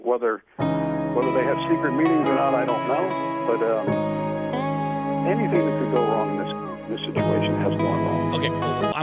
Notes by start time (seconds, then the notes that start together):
0.59 C#2 C#3 E3 C#4 D#4 G#4 C#5 D#5
1.22 E4
2.05 F#4
2.23 C#4 E4 G#4 B4
2.31 C#5
2.68 E4
3.10 E4
3.87 G#1 G#2 D#3 G#3 D#4 C#5
3.92 D#4
4.53 C#4
5.52 G#3 D#4 C#5
5.96 G#4
7.16 G#1 G#2 E3 G#3 B3 D#4 G#4 B4 D#5
7.79 E4
8.62 F#4
8.80 G#3 E4 G#4 D#5